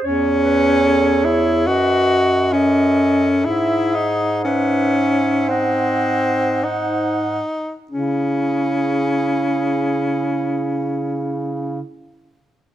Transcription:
0.03 E2 C#4 C#5
0.44 B4
0.86 A4
1.25 E4 G#4
1.67 F#2 F#4 B4 D#5
2.53 C#4 A4 D#5
3.45 G#2 E4 G#4 E5
3.95 D#4
4.44 C#4 B4 E5
4.96 C#5
5.48 C4 D#5 F#5
6.64 D#4 C5 F#5
7.91 C#3 C#4 E4 G#4

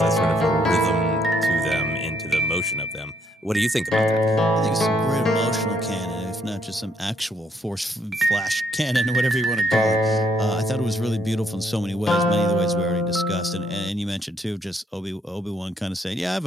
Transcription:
Already playing: A2 E3 A6
0.16 A3
0.41 A#3
0.65 E4
1.25 A#6
1.32 A6
1.43 A#6
1.72 D7
2.32 D7
3.55 A#6
3.92 A2 A6
4.37 E3
4.80 A3
5.25 A#3
8.12 D7
8.21 A#6
8.96 A6
9.15 A#6
9.31 A6
9.44 A6
9.58 A#6
9.72 A2 A6
12.07 F3
12.11 F6
13.15 E6

